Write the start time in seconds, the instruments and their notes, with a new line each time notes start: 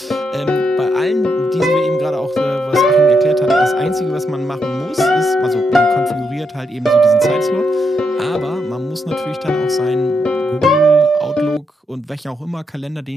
Already playing: steel-string acoustic guitar F#4
0.10 steel-string acoustic guitar C4
0.47 steel-string acoustic guitar D3 F#4
1.24 steel-string acoustic guitar C4
1.60 steel-string acoustic guitar D2, resonator guitar played with a steel bar C5
2.36 steel-string acoustic guitar C4
2.73 steel-string acoustic guitar D3 F#4, resonator guitar played with a steel bar D5
3.48 steel-string acoustic guitar C4, resonator guitar played with a steel bar F#5
3.86 steel-string acoustic guitar D2
4.62 steel-string acoustic guitar C4
4.98 steel-string acoustic guitar D3 F#4, resonator guitar played with a steel bar F#5
5.56 resonator guitar played with a steel bar E5
5.73 steel-string acoustic guitar C4, resonator guitar played with a steel bar F5
6.10 steel-string acoustic guitar D2
6.85 steel-string acoustic guitar C4, resonator guitar played with a steel bar D5
7.21 steel-string acoustic guitar D3 F#4, resonator guitar played with a steel bar C5
7.98 steel-string acoustic guitar C4
8.15 resonator guitar played with a steel bar B4
8.35 steel-string acoustic guitar D2
9.11 steel-string acoustic guitar C4
9.48 steel-string acoustic guitar D3 F#4
10.25 steel-string acoustic guitar C4
10.61 steel-string acoustic guitar G2, resonator guitar played with a steel bar D5
11.37 steel-string acoustic guitar D4